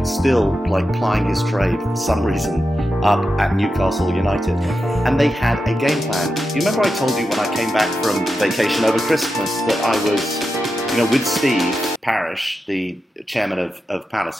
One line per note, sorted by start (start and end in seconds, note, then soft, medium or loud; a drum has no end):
0.00 0.41 A3 medium
0.00 0.15 C4 medium
0.00 0.15 D#4 medium
0.00 0.41 D#4 medium
0.00 0.88 D#4 medium
0.00 0.15 F4 medium
0.00 0.41 F4 medium
0.00 0.15 A4 medium
0.00 0.88 A4 medium
0.00 0.88 F5 medium
0.17 0.43 F2 medium
0.17 0.87 C4 medium
0.17 0.87 D#4 medium
0.17 0.88 F4 medium
0.17 0.88 A4 medium
0.42 0.52 F1 medium
0.53 0.65 A3 medium
0.53 0.65 D#4 medium
0.53 0.65 F4 medium
0.53 muted fingered electric bass stroke soft
0.65 0.85 F2 medium
0.78 muted clean electric guitar stroke soft
0.88 1.09 A#2 medium
0.88 1.47 A#3 medium
0.88 2.07 A#3 medium
0.88 1.47 D4 medium
0.88 2.07 D4 medium
0.88 1.47 A4 loud
0.88 2.07 A5 medium
1.01 1.22 A#3 medium
1.01 1.22 D4 medium
1.01 1.23 F4 medium
1.01 1.23 A4 medium
1.13 1.33 A#1 medium
1.25 1.34 A#3 medium
1.25 1.34 D4 medium
1.25 1.34 F4 medium
1.25 1.34 A4 medium
1.36 1.57 A#2 medium
1.36 1.47 A#3 medium
1.36 1.47 D4 medium
1.36 1.47 F4 medium
1.36 1.47 A4 medium
1.60 1.71 A#1 loud
1.60 muted clean electric guitar stroke medium
1.72 1.90 A#3 loud
1.72 2.05 A#3 medium
1.72 1.90 D4 medium
1.72 2.05 D4 medium
1.72 2.05 F4 medium
1.72 1.90 A4 loud
1.72 2.05 A4 medium
1.85 1.95 A#2 medium
2.07 2.32 D#2 loud
2.07 2.89 D#3 medium
2.07 2.89 A#3 medium
2.07 2.26 D4 loud
2.07 2.26 D#4 medium
2.07 2.26 G4 loud
2.07 2.89 G4 medium
2.07 2.89 D5 medium
2.07 3.02 D5 medium
2.07 3.73 G5 medium
2.32 2.43 A#1 medium
2.44 2.55 D4 medium
2.44 2.55 D#4 medium
2.44 2.56 G4 medium
2.56 2.76 D#2 loud
2.68 muted clean electric guitar stroke soft
2.78 3.00 A#1 medium
2.78 2.92 D4 medium
2.78 2.92 D#4 medium
2.78 2.92 G4 medium
2.92 3.13 A#3 medium
2.92 3.13 D4 medium
2.92 3.13 F4 medium
2.92 3.13 G4 loud
3.02 3.23 G2 medium
3.02 3.74 F4 medium
3.02 3.74 A#4 medium
3.02 muted clean electric guitar stroke soft
3.16 3.24 A#3 medium
3.16 3.24 D4 medium
3.16 3.25 F4 medium
3.16 3.25 G4 medium
3.27 3.47 G1 medium
3.27 3.37 A#3 medium
3.27 3.37 D4 medium
3.27 3.37 F4 medium
3.27 3.37 G4 medium
3.50 3.62 G2 loud
3.50 muted clean electric guitar stroke medium
3.63 3.74 A#3 loud
3.63 3.96 C4 medium
3.63 3.96 D#4 medium
3.63 3.74 F4 medium
3.63 3.96 F4 medium
3.63 3.75 G4 loud
3.63 3.96 A4 loud
3.74 3.85 F1 medium
3.74 4.22 A3 medium
3.74 4.22 D#4 medium
3.74 4.69 D#4 medium
3.74 4.22 F4 medium
3.74 4.69 A4 medium
3.74 4.69 F5 medium
3.98 4.24 F2 loud
3.98 4.68 C4 medium
3.98 4.69 D#4 medium
3.98 4.69 F4 medium
3.98 4.69 A4 medium
4.22 4.33 F1 medium
4.34 4.46 A3 medium
4.34 4.46 D#4 medium
4.34 4.46 F4 medium
4.34 muted fingered electric bass stroke soft
4.47 4.66 F2 loud
4.58 muted clean electric guitar stroke soft
4.69 4.90 A#2 medium
4.69 5.87 A#3 medium
4.69 5.28 A#3 medium
4.69 5.87 D4 medium
4.69 5.28 D4 medium
4.69 5.28 A4 loud
4.69 5.87 A5 medium
4.83 5.03 A#3 medium
4.83 5.04 D4 medium
4.83 5.04 F4 medium
4.83 5.04 A4 loud
4.94 5.14 A#1 medium
5.07 5.15 A#3 medium
5.07 5.15 D4 medium
5.07 5.15 F4 medium
5.07 5.15 A4 medium
5.17 5.28 A#2 medium
5.17 5.28 A#3 medium
5.17 5.28 D4 medium
5.17 5.28 F4 medium
5.17 5.28 A4 medium
5.31 muted fingered electric bass stroke soft
5.41 5.52 A#1 medium
5.41 muted clean electric guitar stroke medium
5.53 5.71 A#3 loud
5.53 5.86 A#3 medium
5.53 5.86 D4 medium
5.53 5.71 D4 medium
5.53 5.86 F4 medium
5.53 5.86 A4 loud
5.53 5.72 A4 loud
5.66 5.76 A#2 loud
5.88 6.13 D#2 medium
5.88 6.70 D#3 medium
5.88 6.70 A#3 medium
5.88 6.07 D4 loud
5.88 6.07 D#4 loud
5.88 6.07 G4 loud
5.88 6.71 G4 medium
5.88 6.70 D5 medium
5.88 6.83 D5 medium
5.88 7.54 G5 medium
5.88 snare soft
5.88 closed hi-hat medium
6.02 closed hi-hat medium
6.13 6.23 A#1 loud
6.13 open hi-hat loud
6.25 6.43 D4 medium
6.25 6.43 D#4 medium
6.25 6.43 G4 medium
6.25 closed hi-hat soft
6.36 6.57 D#2 loud
6.36 snare soft
6.36 closed hi-hat medium
6.50 closed hi-hat medium
6.60 6.80 A#1 medium
6.60 muted clean electric guitar stroke soft
6.60 open hi-hat medium
6.73 6.94 A#3 medium
6.73 6.94 D4 medium
6.73 6.94 F4 medium
6.73 6.94 G4 loud
6.73 closed hi-hat soft
6.83 7.04 G2 medium
6.83 6.97 A#3 medium
6.83 8.49 F4 medium
6.83 6.97 F4 medium
6.83 6.97 G4 medium
6.83 7.55 A#4 medium
6.83 snare medium
6.83 closed hi-hat medium
6.97 7.05 A#3 medium
6.97 7.05 D4 medium
6.97 7.05 F4 medium
6.97 7.06 G4 medium
6.97 closed hi-hat medium
7.07 7.28 G1 medium
7.07 7.18 A#3 medium
7.07 7.18 D4 medium
7.07 7.18 F4 medium
7.07 7.19 G4 medium
7.07 muted clean electric guitar stroke medium
7.07 open hi-hat loud
7.20 muted clean electric guitar stroke soft
7.32 7.42 G2 loud
7.32 snare medium
7.32 closed hi-hat medium
7.44 7.76 C4 medium
7.44 7.77 D#4 medium
7.44 7.77 F4 medium
7.44 7.77 A4 medium
7.44 closed hi-hat medium
7.55 7.66 F1 medium
7.55 8.03 D#4 medium
7.55 8.03 F4 medium
7.55 8.03 A4 loud
7.55 8.49 D#5 medium
7.55 8.49 A5 medium
7.55 open hi-hat medium
7.69 closed hi-hat soft
7.78 8.05 F2 medium
7.78 8.49 C4 medium
7.78 8.49 D#4 medium
7.78 8.50 F4 medium
7.78 8.50 A4 medium
7.78 snare medium
7.78 closed hi-hat medium
7.92 closed hi-hat medium
8.03 8.14 F1 loud
8.03 open hi-hat loud
8.15 8.33 D#4 medium
8.15 8.33 F4 medium
8.15 8.33 A4 medium
8.15 closed hi-hat soft
8.27 8.47 F2 loud
8.27 snare medium
8.27 closed hi-hat medium
8.40 closed hi-hat medium
8.50 8.71 A#2 medium
8.50 9.68 A#3 medium
8.50 8.89 D4 loud
8.50 9.68 D4 medium
8.50 8.89 A4 medium
8.50 8.90 A#4 loud
8.50 9.68 A5 medium
8.50 open hi-hat medium
8.63 8.84 A#3 medium
8.63 8.84 D4 medium
8.63 8.84 F4 medium
8.63 8.84 A4 loud
8.63 closed hi-hat soft
8.75 8.95 A#1 medium
8.75 snare medium
8.75 closed hi-hat medium
8.86 8.95 A#3 medium
8.86 8.96 D4 medium
8.86 8.96 F4 medium
8.86 8.96 A4 medium
8.86 closed hi-hat medium
8.98 9.19 A#2 medium
8.98 9.08 A#3 medium
8.98 9.08 D4 medium
8.98 9.09 F4 medium
8.98 9.09 A4 medium
8.98 muted clean electric guitar stroke medium
8.98 open hi-hat loud
9.11 muted clean electric guitar stroke soft
9.22 9.33 A#1 loud
9.22 snare medium
9.22 closed hi-hat medium
9.35 9.67 A#3 medium
9.35 9.67 D4 medium
9.35 9.67 F4 medium
9.35 9.67 A5 loud
9.35 closed hi-hat soft
9.45 9.57 A#2 medium
9.45 muted clean electric guitar stroke soft
9.45 open hi-hat loud
9.59 closed hi-hat soft
9.69 9.94 D#2 medium
9.69 10.51 A#3 medium
9.69 9.88 D#4 loud
9.69 10.51 D#4 medium
9.69 9.88 G4 medium
9.69 10.51 G4 medium
9.69 10.64 D5 medium
9.69 10.51 D5 medium
9.69 9.88 D5 loud
9.69 11.35 G5 medium
9.69 snare medium
9.69 closed hi-hat medium
9.83 closed hi-hat medium
9.94 10.04 A#1 loud
9.94 snare medium
9.94 open hi-hat loud
10.06 10.24 D#4 medium
10.06 10.24 G4 medium
10.06 10.24 D5 medium
10.06 closed hi-hat soft
10.18 10.38 D#2 loud
10.18 snare medium
10.18 closed hi-hat medium
10.31 closed hi-hat medium
10.41 10.62 A#1 loud
10.41 muted clean electric guitar stroke soft
10.41 snare medium
10.41 open hi-hat medium
10.54 10.75 A#3 medium
10.54 10.75 D4 medium
10.54 10.75 F4 medium
10.54 10.75 G4 loud
10.54 closed hi-hat soft
10.65 10.85 G2 medium
10.65 10.78 F4 medium
10.65 11.96 F4 medium
10.65 10.78 G4 medium
10.65 10.78 A#4 medium
10.65 11.36 A#4 medium
10.65 snare medium
10.65 closed hi-hat medium
10.78 10.86 A#3 medium
10.78 10.87 D4 medium
10.78 10.87 F4 medium
10.78 10.87 G4 medium
10.78 closed hi-hat soft
10.88 11.09 G1 medium
10.88 10.99 A#3 medium
10.88 10.99 D4 medium
10.88 10.99 F4 medium
10.88 11.00 G4 loud
10.88 muted clean electric guitar stroke medium
10.88 snare medium
10.88 open hi-hat loud
11.01 muted clean electric guitar stroke soft
11.12 11.23 G2 loud
11.12 snare medium
11.12 closed hi-hat medium
11.26 11.58 C4 medium
11.26 11.58 D#4 medium
11.26 11.58 F4 medium
11.26 11.58 A4 loud
11.26 closed hi-hat soft
11.36 11.47 F1 medium
11.36 11.84 D#4 loud
11.36 11.84 F4 medium
11.36 11.84 A4 loud
11.36 11.96 D#5 medium
11.36 11.96 A5 medium
11.36 snare medium
11.36 open hi-hat loud
11.49 closed hi-hat soft
11.59 11.85 F2 loud
11.59 11.96 C4 medium
11.59 11.96 D#4 medium
11.59 11.96 F4 medium
11.59 11.96 A4 medium
11.59 snare medium
11.59 closed hi-hat medium
11.73 snare medium
11.73 closed hi-hat medium
11.84 11.95 F1 loud
11.84 snare medium
11.84 open hi-hat loud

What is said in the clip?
still like plying his trade for some reason up at Newcastle United and they had a game plan. You remember I told you when I came back from vacation over Christmas that I was, you know, with Steve Parish, the chairman of, of Palace.